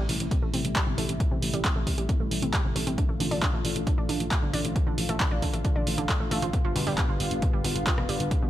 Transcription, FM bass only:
0.09 A1
0.20 A1
0.42 A1
0.54 A1
0.65 A1
0.87 G1
0.98 A1
1.09 A1
1.31 A1
1.42 A1
1.54 A1
1.76 A1
1.87 A1
1.98 A1
2.20 A1
2.31 A1
2.42 A1
2.65 G1
2.76 A1
2.87 A1
3.09 A1
3.20 A1
3.31 A1
3.53 A1
3.65 A1
3.76 A1
3.98 A1
4.09 A1
4.20 A1
4.42 G1
4.54 A1
4.65 A1
4.87 A1
4.98 A1
5.09 A1
5.31 A1
5.42 A1
5.54 A1
5.76 A1
5.87 A1
5.98 A1
6.20 A1
6.31 A1
6.42 A1
6.65 G1
6.76 G1
6.87 G1
7.09 G1
7.20 G1
7.31 G1
7.53 G1
7.64 G1
7.75 G1
7.98 F1
8.09 G1
8.20 G1
8.42 G1

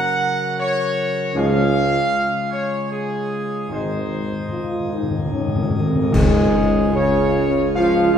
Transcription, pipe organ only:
Already playing: C#3 F#3 F#4 A#4
1.34 C#3 G#3 F4 G#4
3.69 D#3 D#4
6.13 C#3 G#3 F4 C#5

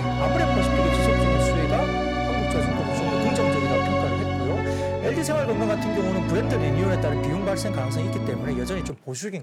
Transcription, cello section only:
0.02 C#5
1.81 D5
2.73 C#5
4.57 A4
5.51 E4
6.45 F#4
7.43 E4
8.44 B3

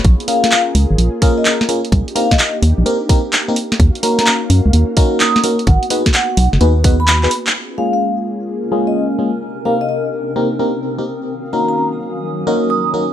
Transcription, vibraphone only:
0.28 F5
0.43 F5
1.38 D#5
2.16 F5
2.31 D#5
2.39 D#5
4.03 A#5
4.19 A#5
5.20 D#6
5.67 F#5
6.14 F#5
6.30 F#5
7.00 B5
7.78 F5
7.93 F5
8.87 D#5
9.65 F5
9.81 D#5
9.89 D#5
11.53 A#5
11.68 A#5
12.70 D#6

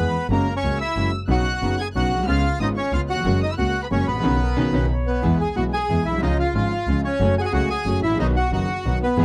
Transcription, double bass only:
Already playing: E2
0.30 F#1
0.64 C#2
0.97 F#1
1.29 B1
1.63 F#1
1.95 B1
2.11 B1
2.27 C#2
2.60 G#1
2.93 C#2
3.26 F#1
3.59 C#2
3.92 F#1
4.08 A1
4.25 B1
4.57 B1
4.74 B1
5.24 E2
5.56 B1
5.90 E2
6.06 B1
6.23 C#2
6.55 G#1
6.88 C#2
7.21 F#1
7.54 C#2
7.86 F#1
8.03 A1
8.20 B1
8.52 F#1
8.86 B1
9.17 E2

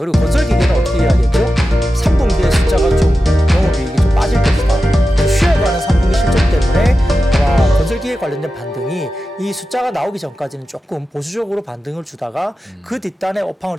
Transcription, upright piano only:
0.14 D4 F4 A#4 D5
0.51 D4 F4 A#4 F5
0.99 D4 F4 A#4 F5
1.34 D4 F4 A#4 D5
1.71 D4 F4 A#4 D5
2.06 D#4 G4 A#4 D5
2.43 D#4 G4 A#4 D#5
2.91 D#4 G4 A#4 D#5
3.26 D#4 G4 A#4 D5
3.63 D#4 G4 A#4 D5
3.98 D4 G4 A#4 D5
4.35 D4 G4 A#4 F5
4.83 D4 G4 A#4 F5
5.18 D4 G4 A#4 D5
5.55 D4 G4 A#4 D5
5.90 C4 F4 A#4 C5
6.27 C4 F4 A#4 D5
6.75 C4 F4 A#4 D5
7.10 C4 F4 A#4 C5
7.47 C4 F4 A#4 C5
7.58 D4 G4 A#4 D5

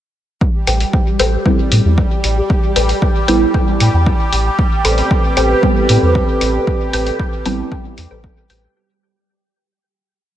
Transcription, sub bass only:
0.67 A1
1.19 A1
1.72 A2
1.85 E2
2.24 A1
2.76 A1
3.28 A1
3.80 A2
3.93 E2
4.33 A1
4.85 A1
5.37 A1
5.89 A2
6.02 E2
6.41 A1
6.93 A1
7.46 A1
7.98 E2
8.11 A1
8.50 A1

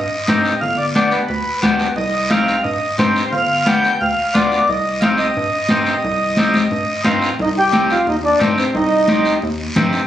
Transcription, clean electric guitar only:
0.28 C4 D#4 G4
0.95 B3 D4 G4
1.63 B3 D4 G4
2.31 C4 D#4 G4
2.99 C4 D#4 G4
3.66 B3 D4 G4
4.34 B3 D4 F4
5.03 C4 D#4 G4
5.70 C4 D#4 G4
6.38 C4 D#4 G4
7.04 C4 D#4 F4
7.73 C4 D#4 G4
8.39 C4 D#4 G4
9.09 C4 D#4 G4
9.76 C4 D#4 G4

